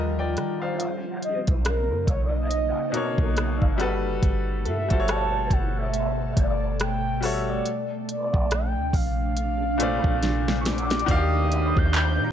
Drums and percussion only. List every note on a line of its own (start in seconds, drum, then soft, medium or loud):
0.37 cross-stick medium
0.37 closed hi-hat medium
0.80 closed hi-hat medium
1.22 closed hi-hat soft
1.47 kick medium
1.47 closed hi-hat medium
1.65 cross-stick loud
1.65 closed hi-hat medium
2.07 kick loud
2.07 closed hi-hat medium
2.51 closed hi-hat medium
2.94 closed hi-hat medium
3.18 kick medium
3.37 cross-stick loud
3.37 closed hi-hat medium
3.62 kick loud
3.80 cross-stick medium
3.80 closed hi-hat medium
4.23 kick loud
4.23 closed hi-hat medium
4.65 closed hi-hat soft
4.90 kick medium
4.90 closed hi-hat medium
5.08 cross-stick loud
5.08 closed hi-hat medium
5.50 kick loud
5.50 closed hi-hat medium
5.94 closed hi-hat medium
6.37 kick loud
6.37 closed hi-hat medium
6.80 cross-stick loud
6.80 closed hi-hat medium
7.23 cross-stick medium
7.23 open hi-hat medium
7.66 closed hi-hat medium
8.09 closed hi-hat medium
8.34 kick medium
8.51 cross-stick loud
8.51 closed hi-hat medium
8.93 kick loud
8.93 open hi-hat soft
9.37 closed hi-hat medium
9.80 closed hi-hat medium
10.04 kick medium
10.23 snare medium
10.23 closed hi-hat medium
10.48 snare medium
10.65 snare medium
10.65 closed hi-hat medium
10.65 open hi-hat medium
10.78 closed hi-hat soft
10.90 snare medium
10.90 closed hi-hat medium
10.99 closed hi-hat medium
11.08 kick loud
11.08 closed hi-hat medium
11.52 closed hi-hat medium
11.77 kick medium
11.94 clap loud
11.94 closed hi-hat medium